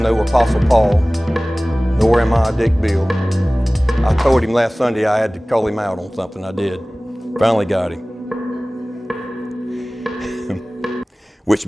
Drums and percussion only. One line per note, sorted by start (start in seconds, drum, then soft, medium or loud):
0.27 open hi-hat medium
0.40 cross-stick loud
0.49 low bongo medium
0.62 kick loud
0.62 low bongo medium
0.71 open hi-hat medium
0.84 low bongo soft
0.92 kick loud
1.14 open hi-hat medium
1.27 low bongo soft
1.36 cross-stick loud
1.57 open hi-hat medium
2.01 kick medium
2.01 open hi-hat medium
2.01 low bongo medium
2.14 cross-stick loud
2.36 kick loud
2.45 open hi-hat medium
2.66 kick loud
2.88 open hi-hat medium
3.10 cross-stick loud
3.31 open hi-hat medium
3.66 closed hi-hat soft
3.75 kick medium
3.75 open hi-hat medium
3.89 cross-stick loud
3.89 closed hi-hat soft
3.98 low bongo medium
4.10 kick loud
4.10 low bongo medium
4.19 clap loud
4.19 open hi-hat medium
4.32 closed hi-hat soft
4.32 low bongo soft
4.84 cross-stick medium
5.62 cross-stick medium
6.58 cross-stick medium
7.36 cross-stick medium
8.31 cross-stick loud
9.10 cross-stick loud
10.06 cross-stick loud
10.84 cross-stick loud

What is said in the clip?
no Apostle Paul, nor am I Dick Bill. I told him last Sunday I had to call him out on something. I did. Finally got him. which